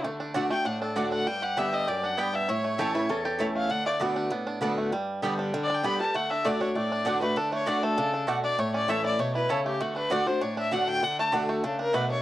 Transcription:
<<
  \new Staff \with { instrumentName = "Fiddle" } { \time 4/4 \key d \major \tempo 4 = 197 r4. g''8 fis''8 a'8 d''8 fis''8 | g''8 fis''8 e''8 ees''8 d''8 fis''8 g''8 e''8 | cis''2. r8 f''8 | fis''8 d''8 r2. |
r2 \tuplet 3/2 { r8 d''8 g''8 } b''8 a''8 | fis''8 e''8 d''8 cis''8 d''4. b'8 | a'8 cis''8 d''8 a'4. r8 d''8 | cis''8 d''8 e''8 d''8 cis''8 b'8 a'8 g'8 |
fis'8 b'8 d''8 c''8 cis''8 e''8 fis''8 g''8 | fis''8 a''8 r4 a'8 bes'8 b'8 cis''8 | }
  \new Staff \with { instrumentName = "Mandolin" } { \time 4/4 \key d \major r4 <a fis' d'' fis''>8 r4. <a fis' d'' fis''>8 r8 | r4 <b g' d'' g''>8 r4. <b g' d'' g''>8 r8 | r4 <a e' cis'' a''>8 r4. <a e' cis'' a''>8 r8 | r4 <b fis' d'' a''>8 r4. <b fis' d'' a''>8 r8 |
r4 <b g' d'' g''>8 r4. <b g' d'' g''>8 r8 | r4 <a fis' d'' fis''>8 r4. <a fis' d'' fis''>8 r8 | r4 <a fis' d'' fis''>8 r4. <a fis' d'' fis''>8 r8 | r4 <a e' cis'' a''>8 r4. <a e' cis'' a''>8 r8 |
r4 <a fis' d'' fis''>8 r4. <a fis' d'' fis''>8 r8 | r4 <a fis' d'' fis''>8 r4. <a fis' d'' fis''>8 r8 | }
  \new Staff \with { instrumentName = "Resonator guitar played with a steel bar" } { \time 4/4 \key d \major r1 | r1 | r4 a'8 b'8 a'8 a'8. r8. | r1 |
r1 | r1 | r1 | r1 |
r1 | r1 | }
  \new Staff \with { instrumentName = "Five-string banjo" } { \time 4/4 \key d \major a8 d'8 d'8 a8 d'8 d'8 d'8 d'8 | g8 g'8 d'8 g8 g'8 d'8 b8 g8 | e'8 a8 g'8 e'8 cis'8 g'8 e'8 a8 | d'8 a8 d'8 d'8 b8 d'8 d'8 a8 |
g4 g8 d'8 g8 d'8 b8 g8 | a8 d'8 a8 d'8 a8 d'8 d'8 a8 | d'8 a8 d'8 a8 d'8 d'8 a8 d'8 | a8 cis'8 a8 e'8 a8 e'8 cis'8 a8 |
a8 d'8 d'8 d'8 d'8 d'8 d'8 d'8 | d'8 a8 d'8 a8 d'8 d'8 a8 d'8 | }
  \new Staff \with { instrumentName = "Steel-string acoustic guitar" } { \time 4/4 \key d \major << { r4 <d a d' fis'>8 <d' fis'>8 r4 <d a d' fis'>4 | r4 <d g b g'>4 r2 | r4 <e a cis' e'>8 <cis' e'>8 r4 <e a cis' e'>4 | r4 <d a b fis'>4 r4 <d a b fis'>4 |
r4 <d g b g'>4 r4 <d g b g'>8 <b g'>8 | r4 <d a d' fis'>8 <d' fis'>8 r4 <d a d' fis'>8 <d' fis'>8 | r4 <d a d' fis'>4 r2 | r4 <e a cis' e'>4 r2 |
r4 <d a d' fis'>8 <d' fis'>8 r4 <d a d' fis'>4 | r4 <d a d' fis'>4 r2 | } \\ { d2 a,2 | r2 fis,4 g,4 | a,2 e,2 | d2 a,2 |
g,2 d2 | d2 a,2 | d2 cis4 b,4 | a,2 b,4 cis4 |
d2 a,2 | d2 cis4 b,4 | } >> }
>>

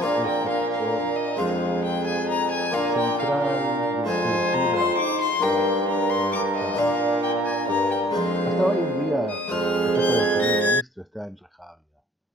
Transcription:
<<
  \new Staff \with { instrumentName = "Violin" } { \time 3/4 \key f \dorian \tempo 4 = 133 f''8 g''8 f''8 f''4 ees''8 | f''4 g''8 aes''8 bes''8 aes''8 | f''8 g''8 f''8 f''4 r8 | aes''4 bes''8 c'''8 d'''8 c'''8 |
g''4 bes''8 c'''8 d'''8 ees''8 | f''4 g''8 aes''8 bes''8 g''8 | f''2 r8 ees'''8 | f'''4 g'''8 aes'''8 bes'''8 aes'''8 | }
  \new Staff \with { instrumentName = "Viola" } { \time 3/4 \key f \dorian bes'4 bes'2 | aes'2. | bes'4 bes'2 | c''2. |
bes'4 bes'4 bes'4 | bes'2 bes'4 | aes'2~ aes'8 r8 | aes'2. | }
  \new Staff \with { instrumentName = "Trombone" } { \time 3/4 \key f \dorian d'4 d'2 | c'2. | d'4 d'2 | f'2 ees'4 |
d'4 d'4 d'4 | d'2 d'4 | c'2~ c'8 r8 | c'2. | }
  \new Staff \with { instrumentName = "Harpsichord" } { \time 3/4 \key f \dorian <bes f' d''>2. | <aes f' c''>2. | <bes f' d''>2. | <aes f' c''>2. |
<bes d' bes'>2. | <bes d' bes'>2. | <aes c' c''>2. | <aes f' c''>2. | }
  \new Staff \with { instrumentName = "Harpsichord" } { \clef bass \time 3/4 \key f \dorian bes,2. | f,2. | bes,2. | f,2. |
g,2. | bes,2 g,4 | f,2~ f,8 r8 | f,2. | }
  \new Staff \with { instrumentName = "Bassoon" } { \clef bass \time 3/4 \key f \dorian bes,2. | f,2. | bes,2. | f,2. |
g,2. | bes,2 g,4 | f,2~ f,8 r8 | f,2. | }
>>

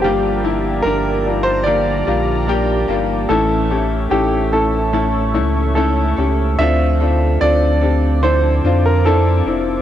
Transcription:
<<
  \new Staff \with { instrumentName = "Analog synth pad" } { \time 4/4 \key d \minor \tempo 4 = 73 <g' d'' a'' bes''>1 | <a' cis'' e'' cis'''>1 | <f c'' a'' d'''>1 | }
  \new Staff \with { instrumentName = "Grand piano" } { \time 4/4 \key d \minor g'4 bes'8. c''16 d''4. r8 | a'4 g'8 a'4. a'4 | e''4 d''4 c''8. bes'16 a'4 | }
  \new Staff \with { instrumentName = "Clean electric guitar" } { \time 4/4 \key d \minor <g, d f bes d' g'>8 <f bes d' g'>8 <f bes d' g'>4 <g, d f bes d' g'>4 <f bes d' g'>8 <f bes d' g'>8 | <a, e a cis' e' a'>8 <a cis' e' a'>8 <a cis' e' a'>4 <a, e a cis' e' a'>4 <a cis' e' a'>8 <a cis' e' a'>8 | <d f c' d' a'>8 <c' d' a'>8 <f c' d' a'>8 <c' d' a'>8 <d f c' d' a'>4 <f c' d' a'>4 | }
  \new Staff \with { instrumentName = "Upright piano" } { \time 4/4 \key d \minor <g bes f'>8 <g bes e'>8 <g bes d'>8 <g bes f'>8 <g bes f'>8 <g bes f'>8 <g bes g'>8 <g bes f'>8 | <a cis' e'>8 <a cis' g'>8 <a cis' e'>8 <a cis' e'>8 <a cis' e'>8 <a cis' e'>8 <a cis' e'>8 <a cis' g'>8 | <c' d' f'>8 <c' d' f'>8 <c' d' f'>8 <c' d' g'>8 <c' d' e'>8 <c' d' f'>8 <c' d' e'>8 <c' d' e'>8 | }
  \new Staff \with { instrumentName = "Upright piano" } { \clef bass \time 4/4 \key d \minor <g, d>4. r2 r8 | <a, e>4. r2 r8 | a,4. r2 r8 | }
  \new Staff \with { instrumentName = "Sub bass" } { \clef bass \time 4/4 \key d \minor g,,4 g,,4. bes,,4 g,,8 | a,,4 a,,4. cis,4 cis,8 | d,4 d,4. f,4 f,,8 | }
>>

